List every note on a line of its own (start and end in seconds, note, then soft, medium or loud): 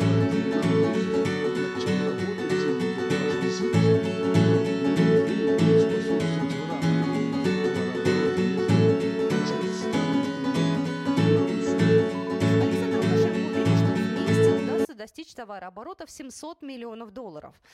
0.00 0.20 A2 medium
0.00 0.21 E3 medium
0.00 0.21 F#3 medium
0.00 0.20 A3 medium
0.00 0.20 C#4 medium
0.00 0.19 A4 medium
0.20 0.30 F#3 medium
0.20 0.31 A3 soft
0.20 0.31 C#4 medium
0.20 0.32 A4 medium
0.31 0.51 F#3 medium
0.31 0.51 A3 medium
0.31 0.51 C#4 medium
0.31 0.50 A4 medium
0.51 0.61 F#3 soft
0.51 0.62 A3 medium
0.51 0.63 C#4 medium
0.51 0.62 A4 medium
0.62 0.82 A2 medium
0.62 0.83 E3 medium
0.62 0.83 F#3 medium
0.62 0.82 A3 medium
0.62 0.82 C#4 medium
0.62 0.82 A4 loud
0.83 0.92 F#3 soft
0.83 0.93 A3 medium
0.83 0.93 C#4 medium
0.83 0.94 A4 medium
0.93 1.13 F#3 medium
0.93 1.14 A3 medium
0.93 1.13 C#4 medium
0.93 1.12 A4 medium
1.14 1.24 F#3 medium
1.14 1.24 A3 medium
1.14 1.25 C#4 medium
1.14 1.24 A4 medium
1.25 1.45 D3 medium
1.25 1.45 F#3 medium
1.25 1.45 B3 medium
1.25 1.43 F#4 medium
1.25 1.43 A4 loud
1.44 1.54 B3 soft
1.44 1.55 F#4 medium
1.44 1.56 A4 medium
1.55 1.75 F#3 medium
1.55 1.75 B3 medium
1.55 1.75 F#4 medium
1.55 1.74 A4 medium
1.75 1.86 B3 soft
1.75 1.86 F#4 medium
1.75 1.86 A4 medium
1.86 2.06 D3 medium
1.86 2.07 F#3 medium
1.86 2.07 B3 medium
1.86 2.07 F#4 medium
1.86 2.06 A4 loud
2.07 2.18 B3 soft
2.07 2.19 F#4 medium
2.07 2.18 A4 medium
2.18 2.38 F#3 medium
2.18 2.38 B3 medium
2.18 2.38 F#4 medium
2.18 2.37 A4 medium
2.38 2.49 B3 medium
2.38 2.49 F#4 medium
2.38 2.49 A4 medium
2.49 2.69 D3 medium
2.49 2.69 F#3 medium
2.49 2.68 B3 medium
2.49 2.67 F#4 medium
2.49 2.67 A4 medium
2.68 2.79 B3 soft
2.68 2.80 F#4 medium
2.68 2.79 A4 medium
2.80 2.99 F#3 medium
2.80 2.99 B3 medium
2.80 2.98 F#4 medium
2.80 2.97 A4 medium
2.98 3.09 B3 soft
2.98 3.10 F#4 soft
2.98 3.10 A4 medium
3.10 3.30 D3 medium
3.10 3.30 F#3 medium
3.10 3.30 B3 medium
3.10 3.30 F#4 loud
3.10 3.29 A4 medium
3.30 3.40 B3 medium
3.30 3.41 F#4 medium
3.30 3.41 A4 medium
3.41 3.61 F#3 medium
3.41 3.61 B3 medium
3.41 3.61 F#4 medium
3.41 3.59 A4 medium
3.61 3.73 B3 medium
3.61 3.73 F#4 medium
3.61 3.72 A4 medium
3.73 3.93 A2 medium
3.73 3.93 E3 medium
3.73 3.93 F#3 medium
3.73 3.93 A3 medium
3.73 3.93 C#4 medium
3.73 3.92 A4 loud
3.93 4.02 F#3 soft
3.93 4.03 A3 medium
3.93 4.04 C#4 medium
3.93 4.04 A4 medium
4.03 4.23 F#3 medium
4.03 4.23 A3 medium
4.03 4.23 C#4 medium
4.03 4.22 A4 medium
4.23 4.34 F#3 medium
4.23 4.34 A3 medium
4.23 4.34 C#4 medium
4.23 4.34 A4 medium
4.34 4.54 A2 medium
4.34 4.54 E3 medium
4.34 4.54 F#3 medium
4.34 4.54 A3 loud
4.34 4.53 C#4 medium
4.34 4.53 A4 loud
4.54 4.63 F#3 medium
4.54 4.64 A3 medium
4.54 4.65 C#4 medium
4.54 4.65 A4 medium
4.64 4.85 F#3 medium
4.64 4.84 A3 medium
4.64 4.84 C#4 medium
4.64 4.83 A4 medium
4.84 4.95 F#3 medium
4.84 4.96 A3 medium
4.84 4.96 C#4 medium
4.84 4.96 A4 medium
4.96 5.16 A2 medium
4.96 5.16 E3 medium
4.96 5.16 F#3 medium
4.96 5.16 A3 medium
4.96 5.16 C#4 medium
4.96 5.15 A4 loud
5.16 5.26 F#3 soft
5.16 5.27 A3 medium
5.16 5.27 C#4 medium
5.16 5.27 A4 medium
5.27 5.47 F#3 medium
5.27 5.47 A3 medium
5.27 5.46 C#4 medium
5.27 5.46 A4 medium
5.47 5.57 F#3 soft
5.47 5.57 A3 medium
5.47 5.58 C#4 medium
5.47 5.58 A4 medium
5.58 5.78 A2 medium
5.58 5.78 E3 medium
5.58 5.78 F#3 medium
5.58 5.78 A3 loud
5.58 5.78 C#4 loud
5.58 5.77 A4 medium
5.78 5.88 F#3 soft
5.78 5.89 A3 medium
5.78 5.89 C#4 medium
5.78 5.89 A4 medium
5.89 6.09 F#3 medium
5.89 6.09 A3 medium
5.89 6.08 C#4 medium
5.89 6.07 A4 medium
6.09 6.19 F#3 soft
6.09 6.20 A3 medium
6.09 6.20 C#4 medium
6.09 6.20 A4 medium
6.20 6.40 E3 medium
6.20 6.40 G#3 medium
6.20 6.40 B3 medium
6.20 6.39 C#4 medium
6.20 6.38 G#4 medium
6.39 6.50 B3 soft
6.39 6.50 C#4 medium
6.39 6.50 G#4 medium
6.50 6.71 G#3 medium
6.50 6.70 B3 medium
6.50 6.70 C#4 medium
6.50 6.69 G#4 medium
6.70 6.81 B3 medium
6.70 6.82 C#4 medium
6.70 6.82 G#4 medium
6.82 7.02 E3 loud
6.82 7.02 G#3 medium
6.82 7.02 B3 loud
6.82 7.02 C#4 loud
6.82 7.01 G#4 medium
7.02 7.13 B3 soft
7.02 7.13 C#4 medium
7.02 7.13 G#4 medium
7.13 7.33 G#3 medium
7.13 7.33 B3 medium
7.13 7.32 C#4 medium
7.13 7.31 G#4 medium
7.32 7.44 B3 medium
7.32 7.44 C#4 medium
7.32 7.44 G#4 medium
7.44 7.64 D3 medium
7.44 7.64 F#3 medium
7.44 7.64 B3 medium
7.44 7.63 F#4 medium
7.44 7.63 A4 medium
7.64 7.74 B3 medium
7.64 7.74 F#4 medium
7.64 7.75 A4 medium
7.74 7.95 F#3 medium
7.74 7.95 B3 medium
7.74 7.94 F#4 medium
7.74 7.93 A4 medium
7.95 8.04 B3 soft
7.95 8.05 F#4 medium
7.95 8.05 A4 medium
8.05 8.25 D3 medium
8.05 8.26 F#3 medium
8.05 8.26 B3 medium
8.05 8.25 F#4 loud
8.05 8.24 A4 loud
8.25 8.36 B3 soft
8.25 8.37 F#4 medium
8.25 8.37 A4 medium
8.37 8.57 F#3 medium
8.37 8.57 B3 medium
8.37 8.57 F#4 medium
8.37 8.56 A4 medium
8.57 8.69 B3 soft
8.57 8.69 F#4 medium
8.57 8.68 A4 medium
8.68 8.88 A2 medium
8.68 8.88 E3 medium
8.68 8.88 F#3 medium
8.68 8.89 A3 medium
8.68 8.88 C#4 medium
8.68 8.87 A4 loud
8.88 8.99 F#3 soft
8.88 8.99 A3 medium
8.88 9.00 C#4 medium
8.88 8.99 A4 medium
9.00 9.19 F#3 medium
9.00 9.19 A3 medium
9.00 9.19 C#4 medium
9.00 9.18 A4 medium
9.19 9.29 F#3 medium
9.19 9.29 A3 medium
9.19 9.30 C#4 medium
9.19 9.30 A4 medium
9.30 9.50 D3 medium
9.30 9.50 F#3 loud
9.30 9.50 A3 loud
9.30 9.50 F#4 medium
9.30 9.49 B4 loud
9.50 9.60 A3 soft
9.50 9.61 F#4 medium
9.50 9.61 B4 medium
9.61 9.81 F#3 medium
9.61 9.81 A3 medium
9.61 9.81 F#4 medium
9.61 9.80 B4 medium
9.81 9.93 A3 medium
9.81 9.93 F#4 medium
9.81 9.92 B4 medium
9.93 10.12 E3 medium
9.93 10.12 G#3 medium
9.93 10.12 B3 medium
9.93 10.12 C#4 medium
9.93 10.11 B4 medium
10.12 10.23 B3 soft
10.12 10.23 C#4 medium
10.12 10.23 B4 medium
10.23 10.43 G#3 medium
10.23 10.43 B3 medium
10.23 10.43 C#4 medium
10.23 10.43 B4 medium
10.44 10.54 B3 soft
10.44 10.54 C#4 medium
10.44 10.54 B4 medium
10.54 10.74 E3 medium
10.54 10.74 G#3 medium
10.54 10.74 B3 medium
10.54 10.75 C#4 loud
10.54 10.73 B4 loud
10.75 10.84 B3 soft
10.75 10.85 C#4 medium
10.75 10.85 B4 medium
10.84 11.05 G#3 medium
10.84 11.05 B3 medium
10.84 11.05 C#4 medium
10.84 11.04 B4 medium
11.05 11.17 B3 medium
11.05 11.16 C#4 medium
11.05 11.16 B4 medium
11.16 11.36 A2 medium
11.16 11.36 E3 medium
11.16 11.36 F#3 medium
11.16 11.36 A3 medium
11.16 11.36 C#4 medium
11.16 11.35 A4 medium
11.36 11.46 F#3 soft
11.36 11.47 A3 soft
11.36 11.47 C#4 medium
11.36 11.47 A4 medium
11.47 11.67 F#3 medium
11.47 11.66 A3 medium
11.47 11.65 C#4 medium
11.47 11.65 A4 medium
11.66 11.78 F#3 soft
11.66 11.78 A3 soft
11.66 11.78 C#4 medium
11.66 11.78 A4 medium
11.78 11.98 A2 medium
11.78 11.98 E3 medium
11.78 11.98 F#3 medium
11.78 11.98 A3 medium
11.78 11.97 C#4 medium
11.78 11.97 A4 medium
11.98 12.08 F#3 soft
11.98 12.09 A3 soft
11.98 12.09 C#4 medium
11.98 12.09 A4 medium
12.09 12.29 F#3 medium
12.09 12.29 C#4 medium
12.09 12.28 A4 medium
12.30 12.40 F#3 soft
12.30 12.40 A3 medium
12.30 12.40 C#4 soft
12.30 12.40 A4 medium
12.40 12.60 A2 medium
12.40 12.60 E3 medium
12.40 12.60 F#3 medium
12.40 12.60 A3 medium
12.40 12.60 C#4 loud
12.40 12.59 A4 medium
12.60 12.70 F#3 soft
12.60 12.71 A3 soft
12.60 12.71 C#4 medium
12.60 12.71 A4 medium
12.71 12.91 F#3 medium
12.71 12.91 A3 medium
12.71 12.91 C#4 medium
12.71 12.90 A4 medium
12.91 13.01 F#3 soft
12.91 13.01 A3 medium
12.91 13.02 C#4 soft
12.91 13.02 A4 medium
13.02 13.22 A2 medium
13.02 13.22 E3 medium
13.02 13.22 F#3 medium
13.02 13.22 A3 medium
13.02 13.21 C#4 medium
13.02 13.20 A4 medium
13.21 13.32 F#3 soft
13.21 13.32 A3 medium
13.21 13.33 C#4 medium
13.21 13.33 A4 medium
13.33 13.53 F#3 medium
13.33 13.53 A3 medium
13.33 13.53 C#4 medium
13.33 13.52 A4 medium
13.53 13.65 F#3 soft
13.53 13.64 A3 medium
13.53 13.65 C#4 medium
13.53 13.64 A4 medium
13.65 13.85 A2 medium
13.65 13.85 E3 medium
13.65 13.85 F#3 medium
13.65 13.84 A3 medium
13.65 13.84 C#4 medium
13.65 13.83 A4 medium
13.84 13.94 F#3 soft
13.84 13.95 A3 soft
13.84 13.95 C#4 medium
13.84 13.96 A4 medium
13.95 14.15 F#3 medium
13.95 14.16 A3 medium
13.95 14.15 C#4 medium
13.95 14.15 A4 medium
14.16 14.26 F#3 medium
14.16 14.26 A3 soft
14.16 14.27 C#4 medium
14.16 14.27 A4 medium
14.26 14.46 A2 medium
14.26 14.47 E3 medium
14.26 14.47 F#3 medium
14.26 14.46 A3 medium
14.26 14.45 C#4 loud
14.26 14.45 A4 loud
14.46 14.56 F#3 soft
14.46 14.56 A3 medium
14.46 14.57 C#4 medium
14.46 14.58 A4 medium
14.57 14.77 F#3 medium
14.57 14.78 A3 medium
14.57 14.77 C#4 medium
14.57 14.77 A4 medium
14.78 14.85 F#3 soft
14.78 14.85 A3 medium
14.78 14.85 C#4 medium
14.78 14.85 A4 medium